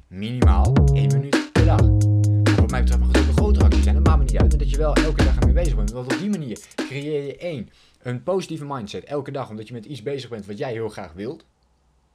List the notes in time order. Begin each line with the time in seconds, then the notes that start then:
0.42 C#2, kick, closed hi-hat
0.65 C#3, closed hi-hat
0.76 C#3, kick
0.88 closed hi-hat
1.10 closed hi-hat
1.33 snare, clap, closed hi-hat
1.56 G#2, kick, snare, clap, closed hi-hat
1.79 G#2, kick, closed hi-hat
2.01 closed hi-hat
2.24 closed hi-hat
2.47 snare, clap, closed hi-hat
2.58 B1, kick
2.69 closed hi-hat
2.92 closed hi-hat
3.15 D2, snare, clap, closed hi-hat
3.38 C#2, kick, closed hi-hat
3.60 C#2, kick, closed hi-hat
3.72 snare
3.83 closed hi-hat
4.06 F#1, kick, closed hi-hat
4.29 closed hi-hat
4.40 F#1, kick
4.51 closed hi-hat
4.74 closed hi-hat
4.97 snare, clap, closed hi-hat
5.20 F1, kick, snare, clap, closed hi-hat
5.42 F#1, kick, closed hi-hat
5.65 closed hi-hat
5.88 closed hi-hat
6.11 snare, clap, closed hi-hat
6.33 closed hi-hat
6.56 closed hi-hat, open hi-hat
6.64 closed hi-hat
6.71 closed hi-hat
6.79 snare, clap, closed hi-hat
7.02 closed hi-hat
7.24 closed hi-hat
7.47 closed hi-hat